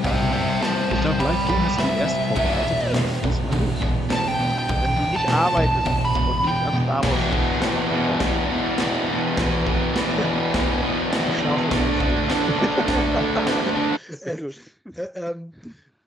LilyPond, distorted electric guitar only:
\new Staff \with { instrumentName = "Distorted electric guitar" } { \clef bass \time 4/4 \key e \minor \tempo 4 = 103 <c g>8 <c g>8 <c g>8 <c g>8 <c g>8 <c g>8 <c g>8 <c g>8 | <e, b, e>8 <e, b,>8 <e, b,>8 <e, b,>8 <e, b,>8 <e, b,>8 <e, b,>8 <e, b,>8 | <e, b,>8 <e, b,>8 <e, b,>8 <e, b,>8 <e, b,>8 <e, b,>8 <e, b,>8 <e, b,>8 | <e, b, e>8 <e, b, e>8 <e, b, e>8 <e, b, e>8 <e, b, e>8 <e, b, e>8 <e, b, e>8 <e, b, e>8 |
<e, b, e>8 <e, b, e>8 <e, b, e>8 <e, b, e>8 <e, b, e>8 <e, b, e>8 <e, b, e>8 <e, b, e>8 | <d a d'>8 <d a d'>8 <d a d'>8 <d a d'>8 <d a d'>8 <d a d'>8 <d a d'>8 <d a d'>8 | }